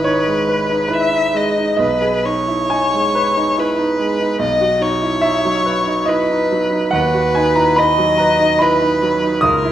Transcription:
Already playing: G#1 D#4 E4 G#4 B4
0.04 D#4 C#5
0.27 G#3
0.48 B4
0.70 D#4
0.88 E4 B4
0.93 E5
1.12 D#4
1.34 G#3 D#5
1.57 D#4
1.77 B1 B4 D#5
2.01 G#4
2.25 D#4 C#5
2.48 E4
2.70 D#4 G#5
2.93 G#3
3.15 B4
3.37 D#4
3.58 E4 B4
3.78 D#4
3.99 G#3
4.20 D#4
4.39 B1 D#5
4.61 F#4
4.80 D#4 C#5
5.02 E4
5.21 D#4 E5
5.45 F#3
5.66 B4
5.86 D#4
6.06 E4 B4 D#5
6.30 D#4
6.52 F#3
6.72 D#4
6.91 D#2 B4 F#5
7.14 F#4
7.35 D#4 G#5
7.55 E4 A#5
7.76 D#4 D#5 B5
7.98 F#3
8.18 B4 A#5
8.40 D#4
8.59 E4 B4 B5
8.82 D#4
9.02 F#3
9.23 D#4
9.41 C#2 A#4 D#6
9.65 E4

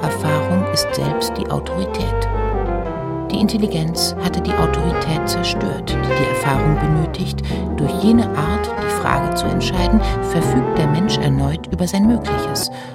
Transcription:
0.03 G2 G3 A#3 C4 F4 A#4
0.23 C4
0.27 C5
0.57 D4 D5
0.80 A2
0.89 F#2 C4 C5
1.01 D2 F3 A#3 E4 A#4
1.66 C4 C5
1.87 A3 A4
1.99 G1 A#3 A#4
2.32 G#3 A3 C#4 F#4 A4 B4
2.51 G3 C4 F4 G4 A#4
2.64 F3 F4
2.85 E3 E4, muted upright bass stroke
2.96 C2
3.30 A#3 C#4 E4 G4
3.62 A#3 C#4 E4 G4
3.93 F2 F3 F4
4.15 G3 G4
4.26 D#2 F3 A#3 D#4 G4
4.47 G#3 G#4
4.57 C2 C4 F4 G4 G#4
4.80 A#3 A#4
4.90 F1 G#3 C#4 G4 A#4
4.94 G#4
5.12 F3 F4
5.23 G#1
5.55 A#1 G#3 C#4 G4 A#4
5.88 C2 F3 G3 A#3 D#4 G4
5.92 G4
6.08 C4 C5
6.21 A#1
6.41 A#3 A#4, muted upright bass stroke
6.52 G#1 D#3 G#3 C#4 F4
6.57 G#4
6.74 G3 G4
6.86 C2
7.19 C#2
7.50 D#2 F#3 B3 E4 G#4
7.69 F3 A#3 D#4 G4
7.81 F2 F3 F#3 B3 E4 F4 G#4
8.01 F3 G3 A#3 D#4 G4
8.14 G2
8.34 G#3 G#4
8.46 D#2
8.65 A#3 A#4
8.77 F2 G#3
8.81 G#4
8.97 F3
9.03 F4
9.11 A#1
9.43 F1 F3 A#3 D#4 G4
9.75 G#1 F3
9.79 F4
9.97 G3 G4
10.09 A#1
10.40 C2 F3 G#3 A#3 D#4 G4
10.45 G#4
10.61 A3, muted upright bass stroke
10.65 A4
10.74 B1 D#3 G#3 C#4 F#4
11.06 C#2 D#3 G#3 C#4 F#4
11.38 D#2
11.71 E2
12.03 D2 D3 G#3 C#4 E4
12.25 G#3 G#4
12.36 A1 D3 G#3 C#4 E4
12.57 F#3 F#4

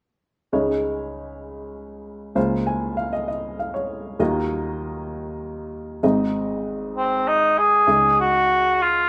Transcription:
0.53 C#2 C#3 G#3 C#4 D#4 C#5
2.35 C#2 C#3 A#3 C#4 F4 C5
2.67 G#5
2.97 F5
3.13 D#5
3.28 D#5
3.59 F5
3.74 C#5
4.19 D#2 D#3 A#3 F4 F#4 D#5
6.03 G#1 G#2 C4 D#4 G#4 D#5
6.97 C4
7.27 D#4
7.58 G#4
7.87 C#2 C#3 C#4 D#4 G#4 D#5
8.20 F#4
8.82 F4

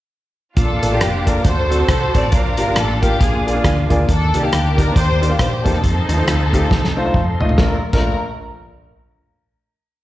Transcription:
0.56 A#1 A#2 A#3 D4 F4 A4 F5 A5 D6, kick, closed hi-hat
0.82 A1 A#3 F4 A4 D5, closed hi-hat
0.91 A#3 D4 F4 G4 A4 D5
1.01 F1, cross-stick, closed hi-hat
1.26 A#3 F4 A4 A#4 D5, kick, closed hi-hat
1.44 D2 D3 F#4 A4 C5 F#5, kick, closed hi-hat
1.70 C4 F#4 A4 D5, closed hi-hat
1.78 C4 F#4 A4 C5
1.88 C2 C5, kick, cross-stick, closed hi-hat
2.14 A1 C4 F#4 A4 C5 D5, kick, closed hi-hat
2.23 cross-stick
2.32 A#1 A#2 A#3 D4 F4 A#4 F5 G5 D6, kick, closed hi-hat
2.57 G1 A#3 F4 G4 D5, closed hi-hat
2.67 A#3 F4 G4 D5
2.76 A1 A4, cross-stick, closed hi-hat
3.02 A#3 F4 G4 A#4, kick, cross-stick, closed hi-hat
3.20 A#1 A#2 D4 F4 G#4 G#5, kick, closed hi-hat
3.46 A#3 F4 G#4 D5, closed hi-hat
3.54 A#3 F4 G#4 D5
3.64 D2, kick, cross-stick, closed hi-hat
3.90 D2 A#3 F4 G#4 D5, kick, closed hi-hat
4.08 D#2 D#3 D4 A4 D5 G5, kick, closed hi-hat
4.34 C2 A#3 D#4 G4 D5, closed hi-hat
4.43 A#3 D4 D#4 G4 F5
4.52 D2, cross-stick, closed hi-hat
4.77 A#3 D#4 G4 A#4 D5, kick, closed hi-hat
4.96 D#2 G4 C5, kick, closed hi-hat
5.21 A#3 D#4 G4 D5, closed hi-hat
5.29 A#3 D#4 G4 F5
5.39 A#2 C5, kick, cross-stick, closed hi-hat
5.64 E2 A#3 C4 D#4 G4 A4 C5, kick, closed hi-hat
5.74 cross-stick
5.83 F2 A4 D#5 F5 C6, kick, closed hi-hat
6.08 D#2 A3 D#4 F4 C5, closed hi-hat
6.17 A3 D#4 F4 C5
6.26 D2, cross-stick, closed hi-hat
6.52 A3 D#4 F4 G4, kick, closed hi-hat
6.71 C2, kick, snare
6.84 snare
6.97 A3 D#4 F4 C5 F5
7.04 A3 D#4 F4 C5
7.14 F2 A5, kick, mid tom
7.40 A1 A3 D#4 F4 D#5, floor tom
7.49 floor tom
7.58 A#1 A3 A#3 D4 F4 A4 A#4 D5, kick, snare
7.93 A#1 A3 D4 F4 A#4, kick, crash

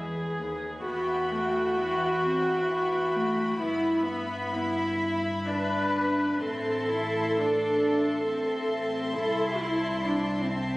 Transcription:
Already playing: E2 G#4 B4
0.38 D#2
0.85 E2 B3 F#4 E5 G5 B5
1.31 A3
1.77 B3
2.24 C4
2.70 B3
3.15 A3
3.60 G1 B3 E4 E5
4.08 B3
4.54 E4
5.46 D4 B4
6.40 A1 C4 A4 E5 A5 C6
6.90 E4
7.37 D4
8.25 C4
9.15 C2 E4 A4
9.59 E4
10.02 D4
10.45 C4

